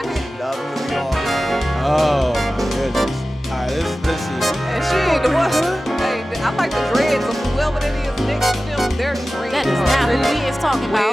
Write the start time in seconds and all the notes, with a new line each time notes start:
Already playing: A#1
0.02 A2 B2 C#3 F3 B3 E4 F4 G4, ride
0.16 kick, crash, ride
0.52 F3 A3 B3 C#4 F4 A4 C#5, hi-hat pedal, ride
0.76 snare, ride
0.87 F#1 F#2 F3 A#3 C#4 F4 F#4 A#4 F5, ride
1.11 F#3 A#3 C#4 D#4 F#4 A#4 D#5, kick, crash
1.25 F#2 F3 A#3 C#4 A#4 C#5 F5, hi-hat pedal
1.47 F#3 A#3 C#4 F4 F#4 G#4 C#5
1.61 C#2 F#2 F3 A#3 C#4, ride
1.84 C#3 F#3 A#3 C4 F4 F#4 C5
1.98 F#2 F3 A#3 C#4, snare, hi-hat pedal, ride
2.21 D2 C#3 F3 G3 A#3 C#4 F4 A#4, kick, ride
2.33 G1 G2 F3 A#3 C#4 G4 A#4 C#5 F5, ride
2.58 G3 A#3 C#4 F4 A4, snare
2.71 G2 F3 A#3 C#4, hi-hat pedal, ride
2.94 G3 A#3 C4 D4 E4 G4 A#4 C5 D5, ride
3.07 C2 C3 G3 A#3 E4, ride
3.44 C3 G3 A#3 E4, hi-hat pedal, ride
3.68 snare, ride
3.80 F2 C3 D#3 F3 G#3 C4 D#4 G#4, ride
4.03 D#3 G#3 C4 F4 C5, kick, crash
4.07 D#4
4.17 F2 D#3 G#3 C4, hi-hat pedal
4.40 A#3 C#4 D#4 F4 F#4 G#4 C5 C#5 D#5
4.53 C2 F2 D#3 G#3 C4 D#4 F4 G#4 D#5, ride
4.76 G#3 C4 D#4 F4 G#4 C5 F5
4.89 F2 D#3 G#3 C4 F4 G#4 C5 D#5, hi-hat pedal, ride
5.12 F#3 A#3 C4 D#4 F#4 A#4 D#5
5.25 C2 C3 F#3 A#3 D#4, ride
5.49 D#3 F#3 A#3 C4 D#4 F#4 A#4 C5 D#5
5.62 C3 F#3 A#3 D#4, hi-hat pedal, ride
5.85 D#3 A3 C4 C#4 D#4 F4 C#5, muted upright bass stroke, ride
5.98 F2 D#3 A3 C#4 F4 A4 C#5 D#5, ride
6.34 C2 F2 D#3 A3 C#4 D#4 F4 C#5, hi-hat pedal, ride
6.58 G#3 C4 C#4 D#4 G#4, ride
6.71 A#1 A#2 D#3 G#3 C#4 F4 G#4 C5 D#5 F5, ride
6.94 F3 G#3 C#4 D#4 F4 G#4 C5 D#5, snare, ride
7.07 A#2 D#3 G#3 C#4, hi-hat pedal
7.19 snare
7.31 F3 G#3 C#4 F4 C5 C#5, muted upright bass stroke, snare, ride
7.44 F1 A#2 D#3 G#3 C#4, ride
7.68 F3 G#3 C#4 F4 C5
7.81 A#2 D#3 G#3 C#4, hi-hat pedal, ride
8.04 D#3 F#3 A#3 C4 D#4 A#4, ride
8.17 G#1 G#2 F#3 G#3 A#3 C4 D#4 F#4, ride
8.41 G#4 A#4 C5 F#5
8.54 G#2 F#3 A#3 C4, hi-hat pedal, ride
8.77 G#3 A#3 C4 D#4 F#4 G#4 A#4 C5 F#5, ride
8.90 D#2 G#2 F#3 A#3 C4, ride
9.14 snare
9.26 G#2 D#3 F#3 A#3 C4 D#4 F#4 C5, hi-hat pedal, ride
9.50 ride
9.62 C#2 C#3 F3 G#3 C4 C#4 D#4 F4 G#4 D#5, ride
9.86 G#3 C4 D#4 F4 G#4 C5 C#5 D#5 F5, kick, crash
9.99 C#3 F3 G#3 C4 C#4 D#4 G#4, hi-hat pedal
10.22 D2 C5 C#5 D#5 F5, ride
10.35 G#1 C#3 F3 G#3 C4 C#4 D#4 F4 C#5
10.72 C#3 F3 G#3 C4 C#4 D#4 F4, hi-hat pedal, ride
10.95 muted upright bass stroke, ride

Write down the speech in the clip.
She to get love New York. just to make it Oh my goodness. All right, let's let's see. We And she shit, doing the pretty one, good. hey, I like the dreads of whoever that is next to them. Their dreads. That is are not who we is talking about.